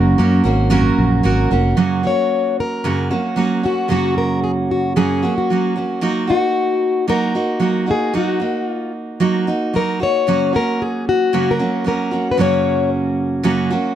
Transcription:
Already playing: fingered electric bass F#1, steel-string acoustic guitar F#2 F#3 A#3 C#4 F#4 A#4
0.18 fingered electric bass F#2, steel-string acoustic guitar A#3 C#4 F#4 A#4
0.44 fingered electric bass G#1, steel-string acoustic guitar A#3 C#4 F#4 A#4
0.70 steel-string acoustic guitar F#2 F#3 A#3 C#4 F#4 A#4
0.98 fingered electric bass A#1
1.23 fingered electric bass G#1, steel-string acoustic guitar A#3 C#4 F#4 A#4
1.51 fingered electric bass F1, steel-string acoustic guitar A#3 C#4 F#4 A#4
1.77 steel-string acoustic guitar F#2 C#3 F#3 A#3 C#4 F#4
2.03 steel-string acoustic guitar F#3 A#3 C#4 F#4 C#5
2.60 steel-string acoustic guitar A#4
2.84 steel-string acoustic guitar F#2 C#3 F#3 A#3 C#4 F#4
3.11 steel-string acoustic guitar F#3 A#3 C#4 F#4
3.36 steel-string acoustic guitar F#3 A#3 C#4 F#4
3.63 steel-string acoustic guitar F#3 A#3 C#4 F#4
3.88 steel-string acoustic guitar F#2 C#3 F#3 A#3 C#4 F#4
4.18 steel-string acoustic guitar A#4
4.44 steel-string acoustic guitar G#4
4.71 steel-string acoustic guitar F#4
4.96 steel-string acoustic guitar F#2 C#3 F#3 A#3 C#4 F#4 G#4
5.23 steel-string acoustic guitar F#3 A#3 C#4 F#4
5.38 steel-string acoustic guitar F#4
5.50 steel-string acoustic guitar F#3 A#3 C#4 F#4
5.76 steel-string acoustic guitar F#3 A#3 C#4 F#4
6.01 steel-string acoustic guitar F#3 A#3 D#4 F#4
6.27 steel-string acoustic guitar A#3 D#4 F#4
7.08 steel-string acoustic guitar F#3 A#3 D#4 F#4 A#4
7.35 steel-string acoustic guitar A#3 D#4 F#4
7.60 steel-string acoustic guitar F#3 A#3 D#4 F#4
7.86 steel-string acoustic guitar A#3 D#4 F#4
7.91 steel-string acoustic guitar G#4
8.13 steel-string acoustic guitar F#3 A#3 D#4 F#4
8.40 steel-string acoustic guitar A#3 D#4 F#4
8.68 steel-string acoustic guitar F4
9.20 steel-string acoustic guitar F#3 A#3 D#4 F#4
9.47 steel-string acoustic guitar A#3 D#4 F#4
9.74 steel-string acoustic guitar F#3 A#3 D#4 F#4 A#4
10.00 steel-string acoustic guitar A#3 D#4 F#4 C#5
10.27 steel-string acoustic guitar F#2 C#3 F#3 A#3 C#4 F#4
10.53 steel-string acoustic guitar F#3 A#3 C#4 F#4 A#4
10.82 steel-string acoustic guitar G#4
11.09 steel-string acoustic guitar F#4
11.33 steel-string acoustic guitar F#2 C#3 F#3 A#3 C#4 F#4
11.51 steel-string acoustic guitar A#4
11.59 steel-string acoustic guitar F#3 A#3 C#4 F#4
11.84 steel-string acoustic guitar F#3 A#3 C#4 F#4 A#4
12.11 steel-string acoustic guitar F#3 A#3 C#4 F#4
12.31 steel-string acoustic guitar B4
12.37 steel-string acoustic guitar F#2 C#3 F#3 A#3 C#4 F#4 C#5
13.43 steel-string acoustic guitar F#2 C#3 F#3 A#3 C#4 F#4
13.70 steel-string acoustic guitar F#3 A#3 C#4 F#4

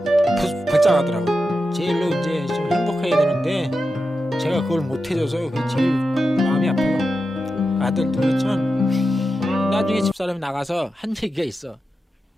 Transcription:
Already playing: steel-string acoustic guitar G2 B3 B4
0.05 steel-string acoustic guitar F4, resonator guitar played with a steel bar D5
0.24 steel-string acoustic guitar G2, resonator guitar played with a steel bar E5 F5
0.28 steel-string acoustic guitar B3
0.67 steel-string acoustic guitar F4, resonator guitar played with a steel bar D5
0.88 steel-string acoustic guitar F3, resonator guitar played with a steel bar A#4
1.27 steel-string acoustic guitar F4, resonator guitar played with a steel bar G#4
1.49 steel-string acoustic guitar F3 F4
1.86 steel-string acoustic guitar G#4, resonator guitar played with a steel bar A#4
2.10 steel-string acoustic guitar F3 G#4, resonator guitar played with a steel bar C5
2.49 steel-string acoustic guitar G#4, resonator guitar played with a steel bar C5
2.70 steel-string acoustic guitar F3 F4, resonator guitar played with a steel bar F5
3.11 steel-string acoustic guitar G#4, resonator guitar played with a steel bar D#5
3.33 steel-string acoustic guitar C3
3.55 resonator guitar played with a steel bar D5
3.72 steel-string acoustic guitar D#4, resonator guitar played with a steel bar C5
3.94 steel-string acoustic guitar C3 C4
4.32 steel-string acoustic guitar D#4, resonator guitar played with a steel bar A#4
4.53 steel-string acoustic guitar G2, resonator guitar played with a steel bar B4
4.93 steel-string acoustic guitar F4
5.14 steel-string acoustic guitar A#2
5.52 steel-string acoustic guitar B2, resonator guitar played with a steel bar A#3
5.74 steel-string acoustic guitar C3 C4, resonator guitar played with a steel bar C4
6.14 steel-string acoustic guitar D#4, resonator guitar played with a steel bar D#4
6.37 steel-string acoustic guitar G3, resonator guitar played with a steel bar F4
6.76 steel-string acoustic guitar C4, resonator guitar played with a steel bar D#4
6.97 steel-string acoustic guitar G2, resonator guitar played with a steel bar C4
7.36 steel-string acoustic guitar D#4
7.57 steel-string acoustic guitar G3
7.97 steel-string acoustic guitar C4
8.17 steel-string acoustic guitar C3 C4
8.22 resonator guitar played with a steel bar C4
8.57 steel-string acoustic guitar D#4
8.79 steel-string acoustic guitar G3
9.18 steel-string acoustic guitar C4
9.40 steel-string acoustic guitar G2, resonator guitar played with a steel bar G3
9.79 steel-string acoustic guitar D#4
10.01 steel-string acoustic guitar G3

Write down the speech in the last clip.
불쌍하더라고. 제일로 이제 좀 행복해야 되는데 제가 그걸 못 해줘서 그게 제일 마음이 아파요. 아들도 그렇지만 나중에 집사람이 나가서 한 얘기가 있어.